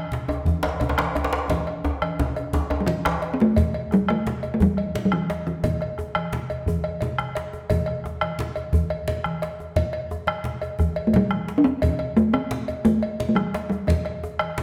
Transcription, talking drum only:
2.81 G3
2.86 E3
3.34 C4
3.41 A3
3.94 G3
4.10 A3
4.54 A3
4.62 G3
5.05 G3
5.13 E3
5.47 E3
5.65 D3
11.07 A3
11.16 G3
11.58 D4
11.64 C4
12.17 A3
12.33 C4
12.85 A3
13.29 A3
13.35 G3
13.70 G3
13.87 E3

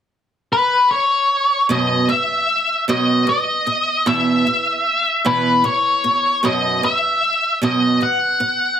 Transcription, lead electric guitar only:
0.53 B4
0.91 C#5
1.72 D#5
2.10 E5
2.90 D#5
3.29 D#5
4.07 E5
5.26 B4
5.65 C#5
6.45 D#5
6.85 E5
7.64 D#5
8.03 F#5

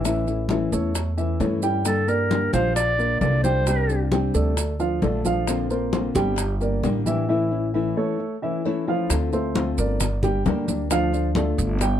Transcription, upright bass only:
Already playing: A1
0.72 E2
1.40 G2
2.53 A#1
3.21 C2
4.34 D2
5.02 A#1
6.15 G1
6.83 A1
9.10 D2
9.78 G1
10.45 D2
11.58 G1

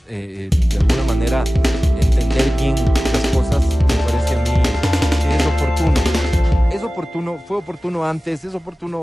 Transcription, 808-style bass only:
0.52 A1
1.83 C2
2.02 A1
3.33 C2
3.52 D2
4.83 F2
5.02 D2
6.33 A1
6.52 A1

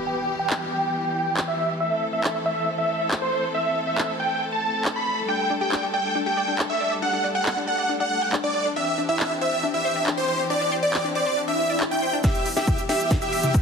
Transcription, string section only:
Already playing: E3 G3 B3 G4
1.80 A3 C4 A4
5.28 G3 D4
8.76 E3 C4 G4
12.24 E3 G3 B3 G4

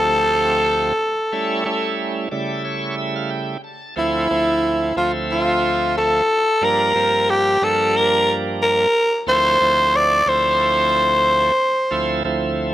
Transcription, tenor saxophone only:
Already playing: A4
3.98 E4
4.97 F4
5.31 F4
5.97 A4
6.64 A#4
7.30 G4
7.63 A4
7.96 A#4
8.62 A#4
9.29 C5
9.96 D5
10.29 C5

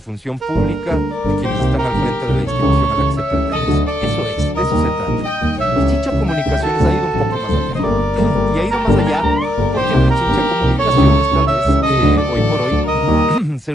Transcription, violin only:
1.10 A#4
1.44 G4
1.78 G4
2.48 A4
3.16 C#5
3.52 A4
3.86 A4
4.54 A#4
5.24 D#5
5.58 C#5
6.27 E5
6.63 F#4
7.33 A4
7.74 C5
7.83 A#4
8.72 G4
9.41 A#4
9.77 G4
10.09 G4
10.79 A4
11.48 C#5
11.84 A4
12.17 A4
12.86 A#4

